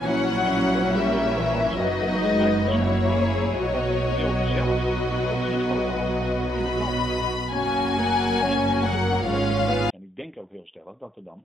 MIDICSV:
0, 0, Header, 1, 6, 480
1, 0, Start_track
1, 0, Key_signature, 5, "major"
1, 0, Tempo, 859599
1, 44, Time_signature, 4, 2, 24, 8
1, 1483, Tempo, 946372
1, 2923, Tempo, 1048951
1, 3403, Tempo, 983607
1, 3883, Tempo, 892857
1, 4363, Tempo, 846262
1, 5206, End_track
2, 0, Start_track
2, 0, Title_t, "Violin section"
2, 0, Program_c, 0, 48
2, 50, Note_on_c, 0, 78, 60
2, 517, Note_off_c, 0, 78, 0
2, 527, Note_on_c, 0, 76, 45
2, 993, Note_off_c, 0, 76, 0
2, 993, Note_on_c, 0, 75, 47
2, 1484, Note_off_c, 0, 75, 0
2, 1492, Note_on_c, 0, 73, 45
2, 1959, Note_off_c, 0, 73, 0
2, 1965, Note_on_c, 0, 73, 46
2, 2433, Note_off_c, 0, 73, 0
2, 2446, Note_on_c, 0, 71, 33
2, 3407, Note_off_c, 0, 71, 0
2, 3408, Note_on_c, 0, 83, 48
2, 3866, Note_off_c, 0, 83, 0
2, 3887, Note_on_c, 0, 80, 60
2, 4598, Note_on_c, 0, 78, 50
2, 4604, Note_off_c, 0, 80, 0
2, 4834, Note_on_c, 0, 77, 59
2, 4836, Note_off_c, 0, 78, 0
2, 5206, Note_off_c, 0, 77, 0
2, 5206, End_track
3, 0, Start_track
3, 0, Title_t, "Violin section"
3, 0, Program_c, 1, 48
3, 44, Note_on_c, 1, 64, 41
3, 44, Note_on_c, 1, 73, 36
3, 514, Note_off_c, 1, 73, 0
3, 530, Note_on_c, 1, 70, 35
3, 992, Note_off_c, 1, 64, 0
3, 995, Note_off_c, 1, 70, 0
3, 995, Note_on_c, 1, 71, 35
3, 997, Note_on_c, 1, 66, 37
3, 1481, Note_off_c, 1, 66, 0
3, 1485, Note_off_c, 1, 71, 0
3, 1487, Note_on_c, 1, 66, 33
3, 1490, Note_on_c, 1, 73, 31
3, 1713, Note_off_c, 1, 66, 0
3, 1715, Note_on_c, 1, 68, 33
3, 1956, Note_off_c, 1, 68, 0
3, 1960, Note_off_c, 1, 73, 0
3, 1960, Note_on_c, 1, 75, 33
3, 1962, Note_on_c, 1, 66, 32
3, 3760, Note_off_c, 1, 75, 0
3, 3781, Note_off_c, 1, 66, 0
3, 3884, Note_on_c, 1, 73, 35
3, 3886, Note_on_c, 1, 66, 37
3, 4111, Note_off_c, 1, 73, 0
3, 4112, Note_off_c, 1, 66, 0
3, 4130, Note_on_c, 1, 70, 34
3, 4131, Note_on_c, 1, 78, 33
3, 4364, Note_off_c, 1, 70, 0
3, 4364, Note_on_c, 1, 73, 36
3, 4365, Note_off_c, 1, 78, 0
3, 4366, Note_on_c, 1, 66, 37
3, 4600, Note_on_c, 1, 70, 36
3, 4600, Note_on_c, 1, 78, 35
3, 4602, Note_off_c, 1, 73, 0
3, 4603, Note_off_c, 1, 66, 0
3, 4830, Note_on_c, 1, 73, 38
3, 4831, Note_on_c, 1, 65, 38
3, 4837, Note_off_c, 1, 70, 0
3, 4837, Note_off_c, 1, 78, 0
3, 5058, Note_off_c, 1, 73, 0
3, 5059, Note_off_c, 1, 65, 0
3, 5075, Note_on_c, 1, 68, 33
3, 5077, Note_on_c, 1, 71, 32
3, 5206, Note_off_c, 1, 68, 0
3, 5206, Note_off_c, 1, 71, 0
3, 5206, End_track
4, 0, Start_track
4, 0, Title_t, "Viola section"
4, 0, Program_c, 2, 48
4, 47, Note_on_c, 2, 61, 42
4, 50, Note_on_c, 2, 54, 38
4, 527, Note_off_c, 2, 54, 0
4, 531, Note_on_c, 2, 55, 41
4, 760, Note_off_c, 2, 55, 0
4, 762, Note_on_c, 2, 52, 36
4, 974, Note_off_c, 2, 61, 0
4, 995, Note_off_c, 2, 52, 0
4, 998, Note_on_c, 2, 63, 36
4, 1002, Note_on_c, 2, 54, 39
4, 1235, Note_off_c, 2, 54, 0
4, 1237, Note_on_c, 2, 56, 36
4, 1485, Note_off_c, 2, 56, 0
4, 1487, Note_off_c, 2, 63, 0
4, 1497, Note_on_c, 2, 58, 34
4, 1497, Note_on_c, 2, 64, 32
4, 1963, Note_off_c, 2, 58, 0
4, 1963, Note_off_c, 2, 64, 0
4, 1969, Note_on_c, 2, 54, 29
4, 1970, Note_on_c, 2, 66, 30
4, 3765, Note_off_c, 2, 54, 0
4, 3784, Note_off_c, 2, 66, 0
4, 3882, Note_on_c, 2, 58, 39
4, 3882, Note_on_c, 2, 61, 34
4, 4110, Note_off_c, 2, 58, 0
4, 4110, Note_off_c, 2, 61, 0
4, 4125, Note_on_c, 2, 58, 34
4, 4126, Note_on_c, 2, 54, 33
4, 4362, Note_off_c, 2, 54, 0
4, 4362, Note_off_c, 2, 58, 0
4, 4373, Note_on_c, 2, 58, 35
4, 4374, Note_on_c, 2, 61, 37
4, 4599, Note_off_c, 2, 58, 0
4, 4604, Note_on_c, 2, 54, 35
4, 4606, Note_on_c, 2, 58, 35
4, 4607, Note_off_c, 2, 61, 0
4, 4836, Note_on_c, 2, 56, 37
4, 4839, Note_off_c, 2, 54, 0
4, 4839, Note_on_c, 2, 61, 40
4, 4840, Note_off_c, 2, 58, 0
4, 5062, Note_off_c, 2, 56, 0
4, 5063, Note_off_c, 2, 61, 0
4, 5076, Note_on_c, 2, 59, 37
4, 5079, Note_on_c, 2, 65, 39
4, 5206, Note_off_c, 2, 59, 0
4, 5206, Note_off_c, 2, 65, 0
4, 5206, End_track
5, 0, Start_track
5, 0, Title_t, "Cello section"
5, 0, Program_c, 3, 48
5, 50, Note_on_c, 3, 46, 45
5, 976, Note_off_c, 3, 46, 0
5, 996, Note_on_c, 3, 42, 36
5, 1959, Note_off_c, 3, 42, 0
5, 1960, Note_on_c, 3, 47, 33
5, 3760, Note_off_c, 3, 47, 0
5, 3885, Note_on_c, 3, 42, 43
5, 4816, Note_off_c, 3, 42, 0
5, 4838, Note_on_c, 3, 44, 43
5, 5206, Note_off_c, 3, 44, 0
5, 5206, End_track
6, 0, Start_track
6, 0, Title_t, "Double bass section"
6, 0, Program_c, 4, 48
6, 52, Note_on_c, 4, 34, 41
6, 977, Note_off_c, 4, 34, 0
6, 1000, Note_on_c, 4, 30, 38
6, 1961, Note_off_c, 4, 30, 0
6, 1965, Note_on_c, 4, 35, 34
6, 3763, Note_off_c, 4, 35, 0
6, 3893, Note_on_c, 4, 30, 43
6, 4820, Note_off_c, 4, 30, 0
6, 4841, Note_on_c, 4, 32, 42
6, 5206, Note_off_c, 4, 32, 0
6, 5206, End_track
0, 0, End_of_file